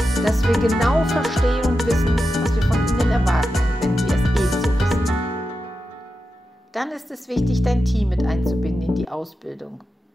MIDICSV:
0, 0, Header, 1, 5, 480
1, 0, Start_track
1, 0, Tempo, 545455
1, 722, Time_signature, 4, 2, 24, 8
1, 7963, End_track
2, 0, Start_track
2, 0, Title_t, "Kora"
2, 0, Program_c, 0, 46
2, 0, Note_on_c, 0, 66, 74
2, 0, Note_on_c, 0, 69, 72
2, 7, Note_on_c, 0, 74, 75
2, 15, Note_on_c, 0, 71, 61
2, 207, Note_off_c, 0, 69, 0
2, 385, Note_off_c, 0, 71, 0
2, 389, Note_on_c, 0, 71, 75
2, 396, Note_on_c, 0, 68, 60
2, 579, Note_off_c, 0, 66, 0
2, 628, Note_on_c, 0, 69, 82
2, 636, Note_on_c, 0, 66, 64
2, 681, Note_off_c, 0, 68, 0
2, 726, Note_off_c, 0, 71, 0
2, 730, Note_on_c, 0, 71, 113
2, 736, Note_on_c, 0, 68, 87
2, 789, Note_off_c, 0, 69, 0
2, 967, Note_off_c, 0, 68, 0
2, 971, Note_on_c, 0, 68, 82
2, 978, Note_on_c, 0, 64, 66
2, 982, Note_off_c, 0, 74, 0
2, 1207, Note_off_c, 0, 71, 0
2, 1210, Note_on_c, 0, 71, 92
2, 1215, Note_off_c, 0, 68, 0
2, 1218, Note_on_c, 0, 68, 71
2, 1690, Note_on_c, 0, 74, 94
2, 1693, Note_off_c, 0, 71, 0
2, 1697, Note_on_c, 0, 71, 74
2, 1922, Note_off_c, 0, 66, 0
2, 1926, Note_off_c, 0, 74, 0
2, 1929, Note_on_c, 0, 74, 83
2, 1932, Note_off_c, 0, 71, 0
2, 1936, Note_on_c, 0, 71, 62
2, 2357, Note_off_c, 0, 64, 0
2, 2405, Note_off_c, 0, 71, 0
2, 2408, Note_on_c, 0, 71, 86
2, 2411, Note_off_c, 0, 68, 0
2, 2415, Note_on_c, 0, 68, 68
2, 2647, Note_off_c, 0, 71, 0
2, 2651, Note_on_c, 0, 71, 102
2, 2658, Note_on_c, 0, 66, 81
2, 2890, Note_on_c, 0, 69, 74
2, 2893, Note_off_c, 0, 66, 0
2, 2897, Note_on_c, 0, 66, 55
2, 2904, Note_off_c, 0, 74, 0
2, 2943, Note_off_c, 0, 68, 0
2, 3128, Note_off_c, 0, 71, 0
2, 3131, Note_on_c, 0, 71, 98
2, 3135, Note_off_c, 0, 66, 0
2, 3138, Note_on_c, 0, 66, 75
2, 3611, Note_on_c, 0, 74, 89
2, 3615, Note_off_c, 0, 71, 0
2, 3618, Note_on_c, 0, 71, 67
2, 3849, Note_off_c, 0, 74, 0
2, 3852, Note_on_c, 0, 74, 77
2, 3855, Note_off_c, 0, 71, 0
2, 3859, Note_on_c, 0, 71, 60
2, 4049, Note_off_c, 0, 69, 0
2, 4226, Note_off_c, 0, 71, 0
2, 4230, Note_on_c, 0, 71, 74
2, 4236, Note_on_c, 0, 68, 62
2, 4425, Note_off_c, 0, 66, 0
2, 4469, Note_on_c, 0, 69, 78
2, 4477, Note_on_c, 0, 66, 60
2, 4522, Note_off_c, 0, 68, 0
2, 4827, Note_off_c, 0, 74, 0
2, 5312, Note_off_c, 0, 71, 0
2, 5629, Note_off_c, 0, 69, 0
2, 5763, Note_off_c, 0, 66, 0
2, 7963, End_track
3, 0, Start_track
3, 0, Title_t, "Synth pluck"
3, 0, Program_c, 1, 84
3, 140, Note_on_c, 1, 54, 78
3, 142, Note_on_c, 1, 59, 74
3, 144, Note_on_c, 1, 62, 74
3, 146, Note_on_c, 1, 69, 93
3, 254, Note_off_c, 1, 54, 0
3, 255, Note_off_c, 1, 59, 0
3, 256, Note_off_c, 1, 62, 0
3, 257, Note_off_c, 1, 69, 0
3, 480, Note_on_c, 1, 54, 75
3, 482, Note_on_c, 1, 59, 73
3, 483, Note_on_c, 1, 62, 71
3, 485, Note_on_c, 1, 69, 84
3, 629, Note_off_c, 1, 54, 0
3, 630, Note_off_c, 1, 59, 0
3, 631, Note_off_c, 1, 62, 0
3, 632, Note_off_c, 1, 69, 0
3, 718, Note_on_c, 1, 52, 94
3, 720, Note_on_c, 1, 59, 83
3, 722, Note_on_c, 1, 62, 83
3, 724, Note_on_c, 1, 68, 98
3, 1168, Note_off_c, 1, 52, 0
3, 1169, Note_off_c, 1, 59, 0
3, 1170, Note_off_c, 1, 62, 0
3, 1171, Note_off_c, 1, 68, 0
3, 1439, Note_on_c, 1, 52, 82
3, 1440, Note_on_c, 1, 59, 70
3, 1442, Note_on_c, 1, 62, 72
3, 1444, Note_on_c, 1, 68, 91
3, 1589, Note_off_c, 1, 52, 0
3, 1589, Note_off_c, 1, 59, 0
3, 1590, Note_off_c, 1, 62, 0
3, 1591, Note_off_c, 1, 68, 0
3, 1682, Note_on_c, 1, 52, 98
3, 1683, Note_on_c, 1, 59, 88
3, 1685, Note_on_c, 1, 62, 85
3, 1687, Note_on_c, 1, 68, 102
3, 1830, Note_off_c, 1, 52, 0
3, 1831, Note_off_c, 1, 59, 0
3, 1831, Note_off_c, 1, 62, 0
3, 1833, Note_off_c, 1, 68, 0
3, 2059, Note_on_c, 1, 52, 80
3, 2062, Note_on_c, 1, 59, 73
3, 2062, Note_on_c, 1, 62, 74
3, 2064, Note_on_c, 1, 68, 87
3, 2173, Note_off_c, 1, 52, 0
3, 2175, Note_off_c, 1, 59, 0
3, 2175, Note_off_c, 1, 62, 0
3, 2176, Note_off_c, 1, 68, 0
3, 2400, Note_on_c, 1, 52, 75
3, 2401, Note_on_c, 1, 59, 70
3, 2404, Note_on_c, 1, 62, 72
3, 2405, Note_on_c, 1, 68, 82
3, 2549, Note_off_c, 1, 52, 0
3, 2549, Note_off_c, 1, 59, 0
3, 2551, Note_off_c, 1, 62, 0
3, 2551, Note_off_c, 1, 68, 0
3, 2640, Note_on_c, 1, 54, 92
3, 2641, Note_on_c, 1, 59, 86
3, 2642, Note_on_c, 1, 62, 87
3, 2643, Note_on_c, 1, 69, 100
3, 3089, Note_off_c, 1, 54, 0
3, 3090, Note_off_c, 1, 59, 0
3, 3090, Note_off_c, 1, 62, 0
3, 3091, Note_off_c, 1, 69, 0
3, 3359, Note_on_c, 1, 54, 80
3, 3361, Note_on_c, 1, 59, 73
3, 3362, Note_on_c, 1, 62, 76
3, 3363, Note_on_c, 1, 69, 87
3, 3509, Note_off_c, 1, 54, 0
3, 3510, Note_off_c, 1, 59, 0
3, 3510, Note_off_c, 1, 62, 0
3, 3510, Note_off_c, 1, 69, 0
3, 3598, Note_on_c, 1, 54, 96
3, 3600, Note_on_c, 1, 59, 87
3, 3601, Note_on_c, 1, 62, 87
3, 3604, Note_on_c, 1, 69, 111
3, 3748, Note_off_c, 1, 54, 0
3, 3749, Note_off_c, 1, 59, 0
3, 3750, Note_off_c, 1, 62, 0
3, 3751, Note_off_c, 1, 69, 0
3, 3978, Note_on_c, 1, 54, 81
3, 3979, Note_on_c, 1, 59, 70
3, 3980, Note_on_c, 1, 62, 76
3, 3983, Note_on_c, 1, 69, 90
3, 4092, Note_off_c, 1, 54, 0
3, 4093, Note_off_c, 1, 59, 0
3, 4094, Note_off_c, 1, 62, 0
3, 4095, Note_off_c, 1, 69, 0
3, 4318, Note_on_c, 1, 54, 74
3, 4319, Note_on_c, 1, 59, 70
3, 4321, Note_on_c, 1, 62, 73
3, 4322, Note_on_c, 1, 69, 87
3, 4468, Note_off_c, 1, 54, 0
3, 4469, Note_off_c, 1, 59, 0
3, 4470, Note_off_c, 1, 62, 0
3, 4470, Note_off_c, 1, 69, 0
3, 6476, Note_on_c, 1, 54, 83
3, 6479, Note_on_c, 1, 59, 78
3, 6480, Note_on_c, 1, 62, 81
3, 6482, Note_on_c, 1, 69, 97
3, 6927, Note_off_c, 1, 54, 0
3, 6928, Note_off_c, 1, 59, 0
3, 6929, Note_off_c, 1, 62, 0
3, 6930, Note_off_c, 1, 69, 0
3, 7194, Note_on_c, 1, 54, 74
3, 7197, Note_on_c, 1, 59, 71
3, 7199, Note_on_c, 1, 62, 71
3, 7201, Note_on_c, 1, 69, 81
3, 7346, Note_off_c, 1, 54, 0
3, 7347, Note_off_c, 1, 59, 0
3, 7349, Note_off_c, 1, 62, 0
3, 7350, Note_off_c, 1, 69, 0
3, 7438, Note_on_c, 1, 54, 92
3, 7440, Note_on_c, 1, 59, 82
3, 7442, Note_on_c, 1, 62, 81
3, 7445, Note_on_c, 1, 69, 100
3, 7588, Note_off_c, 1, 54, 0
3, 7589, Note_off_c, 1, 59, 0
3, 7590, Note_off_c, 1, 62, 0
3, 7591, Note_off_c, 1, 69, 0
3, 7817, Note_on_c, 1, 54, 75
3, 7820, Note_on_c, 1, 59, 72
3, 7820, Note_on_c, 1, 62, 69
3, 7823, Note_on_c, 1, 69, 84
3, 7932, Note_off_c, 1, 54, 0
3, 7933, Note_off_c, 1, 59, 0
3, 7934, Note_off_c, 1, 62, 0
3, 7935, Note_off_c, 1, 69, 0
3, 7963, End_track
4, 0, Start_track
4, 0, Title_t, "Upright bass"
4, 0, Program_c, 2, 32
4, 483, Note_on_c, 2, 38, 96
4, 677, Note_off_c, 2, 38, 0
4, 720, Note_on_c, 2, 40, 104
4, 1029, Note_off_c, 2, 40, 0
4, 1443, Note_on_c, 2, 38, 97
4, 1638, Note_off_c, 2, 38, 0
4, 1680, Note_on_c, 2, 40, 111
4, 1989, Note_off_c, 2, 40, 0
4, 2303, Note_on_c, 2, 35, 86
4, 2497, Note_off_c, 2, 35, 0
4, 2541, Note_on_c, 2, 33, 88
4, 2623, Note_off_c, 2, 33, 0
4, 2642, Note_on_c, 2, 35, 116
4, 2950, Note_off_c, 2, 35, 0
4, 3363, Note_on_c, 2, 35, 92
4, 3557, Note_off_c, 2, 35, 0
4, 3601, Note_on_c, 2, 35, 106
4, 3910, Note_off_c, 2, 35, 0
4, 4323, Note_on_c, 2, 38, 95
4, 4517, Note_off_c, 2, 38, 0
4, 6482, Note_on_c, 2, 35, 78
4, 7963, Note_off_c, 2, 35, 0
4, 7963, End_track
5, 0, Start_track
5, 0, Title_t, "Drums"
5, 0, Note_on_c, 9, 37, 99
5, 1, Note_on_c, 9, 46, 63
5, 1, Note_on_c, 9, 82, 63
5, 85, Note_off_c, 9, 37, 0
5, 89, Note_off_c, 9, 46, 0
5, 89, Note_off_c, 9, 82, 0
5, 135, Note_on_c, 9, 82, 80
5, 140, Note_on_c, 9, 67, 76
5, 223, Note_off_c, 9, 82, 0
5, 228, Note_off_c, 9, 67, 0
5, 240, Note_on_c, 9, 36, 101
5, 240, Note_on_c, 9, 37, 96
5, 242, Note_on_c, 9, 82, 77
5, 328, Note_off_c, 9, 36, 0
5, 328, Note_off_c, 9, 37, 0
5, 330, Note_off_c, 9, 82, 0
5, 379, Note_on_c, 9, 45, 93
5, 382, Note_on_c, 9, 67, 88
5, 467, Note_off_c, 9, 45, 0
5, 470, Note_off_c, 9, 67, 0
5, 474, Note_on_c, 9, 82, 62
5, 480, Note_on_c, 9, 37, 105
5, 562, Note_off_c, 9, 82, 0
5, 568, Note_off_c, 9, 37, 0
5, 609, Note_on_c, 9, 82, 82
5, 697, Note_off_c, 9, 82, 0
5, 718, Note_on_c, 9, 82, 81
5, 721, Note_on_c, 9, 36, 115
5, 722, Note_on_c, 9, 67, 80
5, 806, Note_off_c, 9, 82, 0
5, 809, Note_off_c, 9, 36, 0
5, 810, Note_off_c, 9, 67, 0
5, 956, Note_on_c, 9, 82, 64
5, 960, Note_on_c, 9, 67, 81
5, 1044, Note_off_c, 9, 82, 0
5, 1048, Note_off_c, 9, 67, 0
5, 1096, Note_on_c, 9, 82, 77
5, 1098, Note_on_c, 9, 37, 127
5, 1184, Note_off_c, 9, 82, 0
5, 1186, Note_off_c, 9, 37, 0
5, 1197, Note_on_c, 9, 67, 80
5, 1197, Note_on_c, 9, 77, 81
5, 1202, Note_on_c, 9, 36, 100
5, 1205, Note_on_c, 9, 82, 85
5, 1285, Note_off_c, 9, 67, 0
5, 1285, Note_off_c, 9, 77, 0
5, 1290, Note_off_c, 9, 36, 0
5, 1293, Note_off_c, 9, 82, 0
5, 1439, Note_on_c, 9, 82, 52
5, 1527, Note_off_c, 9, 82, 0
5, 1580, Note_on_c, 9, 37, 95
5, 1581, Note_on_c, 9, 67, 76
5, 1584, Note_on_c, 9, 82, 77
5, 1668, Note_off_c, 9, 37, 0
5, 1669, Note_off_c, 9, 67, 0
5, 1672, Note_off_c, 9, 82, 0
5, 1676, Note_on_c, 9, 82, 85
5, 1680, Note_on_c, 9, 36, 119
5, 1764, Note_off_c, 9, 82, 0
5, 1768, Note_off_c, 9, 36, 0
5, 1819, Note_on_c, 9, 36, 98
5, 1824, Note_on_c, 9, 67, 78
5, 1907, Note_off_c, 9, 36, 0
5, 1912, Note_off_c, 9, 67, 0
5, 1917, Note_on_c, 9, 37, 102
5, 1920, Note_on_c, 9, 46, 63
5, 1920, Note_on_c, 9, 82, 64
5, 2005, Note_off_c, 9, 37, 0
5, 2008, Note_off_c, 9, 46, 0
5, 2008, Note_off_c, 9, 82, 0
5, 2056, Note_on_c, 9, 82, 79
5, 2062, Note_on_c, 9, 67, 78
5, 2144, Note_off_c, 9, 82, 0
5, 2150, Note_off_c, 9, 67, 0
5, 2160, Note_on_c, 9, 36, 99
5, 2162, Note_on_c, 9, 37, 98
5, 2163, Note_on_c, 9, 82, 77
5, 2248, Note_off_c, 9, 36, 0
5, 2250, Note_off_c, 9, 37, 0
5, 2251, Note_off_c, 9, 82, 0
5, 2301, Note_on_c, 9, 45, 94
5, 2304, Note_on_c, 9, 67, 86
5, 2389, Note_off_c, 9, 45, 0
5, 2392, Note_off_c, 9, 67, 0
5, 2396, Note_on_c, 9, 82, 63
5, 2484, Note_off_c, 9, 82, 0
5, 2532, Note_on_c, 9, 82, 82
5, 2620, Note_off_c, 9, 82, 0
5, 2640, Note_on_c, 9, 82, 78
5, 2641, Note_on_c, 9, 36, 113
5, 2645, Note_on_c, 9, 67, 80
5, 2728, Note_off_c, 9, 82, 0
5, 2729, Note_off_c, 9, 36, 0
5, 2733, Note_off_c, 9, 67, 0
5, 2875, Note_on_c, 9, 82, 62
5, 2882, Note_on_c, 9, 67, 80
5, 2963, Note_off_c, 9, 82, 0
5, 2970, Note_off_c, 9, 67, 0
5, 3017, Note_on_c, 9, 82, 78
5, 3020, Note_on_c, 9, 37, 127
5, 3105, Note_off_c, 9, 82, 0
5, 3108, Note_off_c, 9, 37, 0
5, 3119, Note_on_c, 9, 67, 81
5, 3119, Note_on_c, 9, 77, 83
5, 3122, Note_on_c, 9, 36, 100
5, 3126, Note_on_c, 9, 82, 87
5, 3207, Note_off_c, 9, 67, 0
5, 3207, Note_off_c, 9, 77, 0
5, 3210, Note_off_c, 9, 36, 0
5, 3214, Note_off_c, 9, 82, 0
5, 3361, Note_on_c, 9, 82, 54
5, 3449, Note_off_c, 9, 82, 0
5, 3501, Note_on_c, 9, 67, 82
5, 3506, Note_on_c, 9, 82, 74
5, 3589, Note_off_c, 9, 67, 0
5, 3594, Note_off_c, 9, 82, 0
5, 3600, Note_on_c, 9, 82, 82
5, 3602, Note_on_c, 9, 36, 119
5, 3688, Note_off_c, 9, 82, 0
5, 3690, Note_off_c, 9, 36, 0
5, 3741, Note_on_c, 9, 36, 97
5, 3745, Note_on_c, 9, 67, 79
5, 3829, Note_off_c, 9, 36, 0
5, 3833, Note_off_c, 9, 67, 0
5, 3841, Note_on_c, 9, 37, 98
5, 3844, Note_on_c, 9, 46, 63
5, 3844, Note_on_c, 9, 82, 64
5, 3929, Note_off_c, 9, 37, 0
5, 3932, Note_off_c, 9, 46, 0
5, 3932, Note_off_c, 9, 82, 0
5, 3978, Note_on_c, 9, 82, 80
5, 3980, Note_on_c, 9, 67, 75
5, 4066, Note_off_c, 9, 82, 0
5, 4068, Note_off_c, 9, 67, 0
5, 4082, Note_on_c, 9, 36, 97
5, 4084, Note_on_c, 9, 37, 97
5, 4085, Note_on_c, 9, 82, 76
5, 4170, Note_off_c, 9, 36, 0
5, 4172, Note_off_c, 9, 37, 0
5, 4173, Note_off_c, 9, 82, 0
5, 4222, Note_on_c, 9, 67, 90
5, 4225, Note_on_c, 9, 45, 92
5, 4310, Note_off_c, 9, 67, 0
5, 4313, Note_off_c, 9, 45, 0
5, 4319, Note_on_c, 9, 82, 61
5, 4324, Note_on_c, 9, 37, 106
5, 4407, Note_off_c, 9, 82, 0
5, 4412, Note_off_c, 9, 37, 0
5, 4453, Note_on_c, 9, 82, 84
5, 4541, Note_off_c, 9, 82, 0
5, 7963, End_track
0, 0, End_of_file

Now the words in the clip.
dass wir genau verstehen und wissen, was wir von ihnen erwarten und wenn sie es ebenso wissen. Dann ist es wichtig, dein Team mit einzubinden in die Ausbildung.